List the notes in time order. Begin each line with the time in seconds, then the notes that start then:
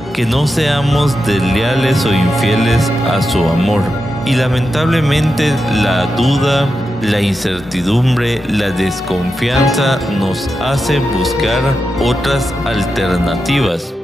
Already playing: A#1 A#2 C#4 G#4 F5
0.31 taiko
0.91 D#6, taiko
1.50 taiko
2.11 taiko
2.42 taiko low
2.72 taiko
3.17 taiko low
3.32 taiko
3.47 taiko low
3.62 taiko low
3.77 taiko low
3.92 F6, taiko
4.08 taiko low
4.53 A#1 A#2 C#4 G#4 F#5, taiko
4.84 D#6, taiko low
5.14 taiko
5.60 taiko low
5.75 taiko
5.91 taiko low
6.06 taiko low
6.22 taiko low
6.37 F#6, taiko
6.52 taiko low
8.59 F#4 F#5
9.53 A#1 A#2 F3 C#4 F4 G#4 G#5, taiko
9.85 taiko mid
10.00 taiko
10.15 G#5 G#6, taiko mid
10.30 taiko mid
10.46 taiko
10.76 F3 C#4 A#4 A#5, taiko
10.92 taiko mid
11.22 taiko
11.37 taiko mid
11.98 F3 C#4 F4 F5, taiko
12.28 taiko mid
12.43 taiko
12.58 taiko mid
12.73 taiko mid
12.89 taiko
13.19 F3 C#4, taiko
13.34 taiko mid
13.49 G#4 G#5 D#6
13.64 taiko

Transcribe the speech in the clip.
que no seamos desleales o infieles a su amor. Y lamentablemente la duda, la incertidumbre, la desconfianza nos hace buscar otras alternativas